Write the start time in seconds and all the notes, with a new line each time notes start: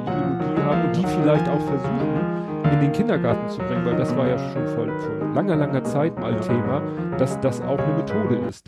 0.07 A#2 F#3 F#5
0.23 F3
0.39 D#3 F#3
0.56 F#3 G#3
0.71 F3 A#3 F5
1.04 D#3 F#3 F#5
1.19 D#3
1.34 F3 G#5
1.52 D#3
1.67 F#3
1.84 C#3
1.99 D#3 G#3
2.16 F3
2.48 D#3
2.64 D3 A#3 F5
2.81 D#3
3.14 F3
3.29 G#3
3.59 F#3
3.75 F3
3.91 D#3 F#3 D#5
4.08 B2
4.24 C#3
4.56 D#3 C#5
4.88 B4
5.04 A#4
5.21 D#3 G#3 D#4
5.53 C#3 F#3
5.69 A#3
5.85 B2 G#3
6.17 A#2 F#3
6.33 F#3
6.49 G#2 G#3 B4
6.64 F#3
6.80 D#3
6.97 F3
7.12 C#3 F#3
7.30 G#3
7.45 B2
7.62 F#3
7.78 C#3 G#3 C#5
8.10 G#2 B4
8.27 B2
8.43 A#2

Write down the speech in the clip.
Ideologie haben und Ja. die vielleicht auch versuchen, in den Kindergarten zu bringen, weil das war ja schon vor, vor langer, langer Zeit mal Ja. Thema, dass das auch eine Methode ist,